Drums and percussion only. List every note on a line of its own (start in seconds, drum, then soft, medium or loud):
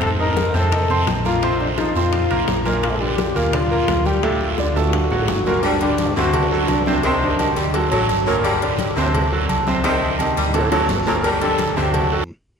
0.01 high bongo medium
0.01 high conga soft
0.01 high timbale loud
0.01 long guiro medium
0.19 high conga soft
0.36 high bongo medium
0.36 high conga loud
0.36 high timbale medium
0.36 short guiro medium
0.54 high conga soft
0.54 high timbale medium
0.54 short guiro medium
0.72 high bongo medium
0.72 high conga soft
0.72 low conga medium
0.72 high timbale medium
0.72 long guiro medium
0.90 high conga soft
0.90 low conga medium
1.07 high bongo medium
1.07 low bongo medium
1.07 high conga medium
1.07 high timbale medium
1.07 short guiro medium
1.25 high conga medium
1.25 short guiro medium
1.42 high bongo medium
1.42 high conga soft
1.42 high timbale medium
1.42 long guiro medium
1.60 high bongo soft
1.60 high conga soft
1.78 high bongo medium
1.78 high conga medium
1.78 high timbale medium
1.78 short guiro medium
1.95 high conga soft
1.95 short guiro medium
2.13 high bongo medium
2.13 high conga soft
2.13 high timbale medium
2.13 long guiro medium
2.30 high bongo soft
2.30 high conga soft
2.30 high timbale loud
2.48 high bongo medium
2.48 low bongo medium
2.48 high conga medium
2.48 short guiro medium
2.65 high bongo soft
2.65 high conga medium
2.65 high timbale medium
2.65 short guiro medium
2.83 high bongo medium
2.83 high timbale loud
2.83 long guiro medium
3.01 high conga soft
3.18 high bongo medium
3.18 high conga loud
3.18 high timbale medium
3.18 short guiro medium
3.36 high conga soft
3.36 high timbale medium
3.36 short guiro medium
3.53 high bongo medium
3.53 high conga soft
3.53 low conga medium
3.53 high timbale medium
3.53 long guiro medium
3.71 high conga soft
3.88 high bongo medium
3.88 low bongo medium
3.88 high conga medium
3.88 high timbale medium
3.88 low timbale medium
3.88 short guiro medium
4.05 high conga medium
4.05 short guiro medium
4.23 high bongo medium
4.23 high conga soft
4.23 high timbale medium
4.23 long guiro medium
4.40 high bongo soft
4.40 high conga soft
4.58 high bongo medium
4.58 high conga medium
4.58 high timbale medium
4.58 short guiro medium
4.75 high conga soft
4.75 high timbale medium
4.75 short guiro medium
4.93 high bongo medium
4.93 high conga soft
4.93 high timbale loud
4.93 long guiro medium
5.11 high bongo soft
5.11 low timbale medium
5.28 high bongo medium
5.28 low bongo medium
5.28 high conga medium
5.28 low timbale loud
5.28 short guiro medium
5.46 high bongo soft
5.46 high conga medium
5.46 low timbale medium
5.46 short guiro medium
5.63 cowbell loud
5.63 low agogo loud
5.63 long guiro medium
5.81 cowbell medium
5.81 high conga soft
5.98 cowbell medium
5.98 high conga loud
5.98 low agogo medium
5.98 short guiro medium
6.16 high conga soft
6.16 low agogo medium
6.16 short guiro medium
6.33 cowbell loud
6.33 high conga soft
6.33 low conga medium
6.33 low agogo loud
6.33 long guiro medium
6.51 high conga soft
6.68 cowbell medium
6.68 high conga medium
6.68 low agogo loud
6.68 short guiro medium
6.86 high conga medium
6.86 short guiro medium
7.03 cowbell loud
7.03 high conga soft
7.03 low agogo medium
7.03 long guiro medium
7.22 high conga soft
7.22 low agogo medium
7.39 cowbell medium
7.39 high conga medium
7.39 low agogo loud
7.39 short guiro medium
7.56 cowbell medium
7.56 high conga soft
7.56 short guiro medium
7.74 cowbell loud
7.74 high conga soft
7.74 low agogo medium
7.74 long guiro medium
7.92 cowbell medium
7.92 high conga soft
7.92 low agogo loud
8.09 cowbell medium
8.09 high conga medium
8.09 low agogo medium
8.09 short guiro medium
8.27 short guiro medium
8.44 cowbell loud
8.44 high conga soft
8.44 low agogo loud
8.44 long guiro medium
8.62 cowbell medium
8.62 high conga soft
8.79 cowbell medium
8.79 high conga medium
8.79 low agogo medium
8.79 short guiro medium
8.97 low agogo medium
8.97 short guiro medium
9.14 cowbell loud
9.14 high conga soft
9.14 low conga medium
9.14 low agogo loud
9.14 long guiro medium
9.32 high conga soft
9.49 cowbell medium
9.49 high conga medium
9.49 low agogo loud
9.49 short guiro medium
9.67 high conga medium
9.67 short guiro medium
9.84 cowbell loud
9.84 high conga soft
9.84 low agogo medium
9.84 long guiro medium
10.01 high conga soft
10.01 low agogo medium
10.19 cowbell medium
10.19 high conga medium
10.19 low agogo loud
10.19 short guiro medium
10.36 cowbell medium
10.36 high conga soft
10.36 short guiro medium
10.54 cowbell loud
10.54 high bongo medium
10.54 high conga soft
10.54 high timbale medium
10.54 low agogo medium
10.54 long guiro medium
10.71 cowbell medium
10.71 low bongo loud
10.71 high conga soft
10.71 high timbale medium
10.71 low agogo loud
10.89 cowbell medium
10.89 high conga medium
10.89 low timbale medium
10.89 low agogo medium
10.89 short guiro medium
11.06 low bongo medium
11.06 high conga medium
11.06 low timbale loud
11.06 short guiro medium
11.24 cowbell loud
11.24 high conga soft
11.24 low agogo loud
11.24 long guiro medium
11.42 cowbell medium
11.42 high conga soft
11.58 cowbell medium
11.58 high conga loud
11.58 low agogo medium
11.58 short guiro medium
11.77 high conga soft
11.77 low agogo medium
11.77 short guiro medium
11.94 cowbell loud
11.94 high conga soft
11.94 low conga medium
11.94 low agogo loud
11.94 long guiro medium
12.12 high conga soft